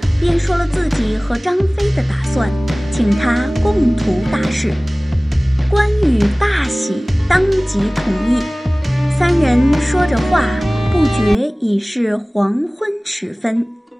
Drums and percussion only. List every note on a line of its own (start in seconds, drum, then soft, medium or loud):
0.02 kick loud
0.02 ride medium
0.29 snare medium
0.47 ride medium
0.74 snare medium
0.91 snare loud
0.91 ride medium
1.35 ride medium
1.60 kick loud
1.80 ride medium
2.24 ride medium
2.68 snare loud
2.68 ride medium
2.95 snare medium
3.12 ride medium
3.36 ride soft
3.56 kick loud
3.56 ride medium
3.99 snare soft
3.99 ride medium
4.26 snare soft
4.43 snare loud
4.43 ride medium
4.70 snare soft
4.87 ride medium
5.12 kick medium
5.32 kick loud
5.32 ride medium
5.59 snare soft
5.76 ride medium
6.03 snare soft
6.20 snare loud
6.20 ride medium
6.65 ride medium
7.08 kick loud
7.08 ride medium
7.35 snare medium
7.52 ride medium
7.79 snare medium
7.96 snare loud
7.96 ride medium
7.96 darbuka tek medium
8.40 ride medium
8.65 kick loud
8.84 ride medium
9.29 ride medium
9.73 snare loud
9.73 ride medium
9.73 darbuka tek medium
10.00 snare soft
10.17 snare loud
10.17 ride medium
10.61 ride medium
10.86 kick medium
11.05 ride medium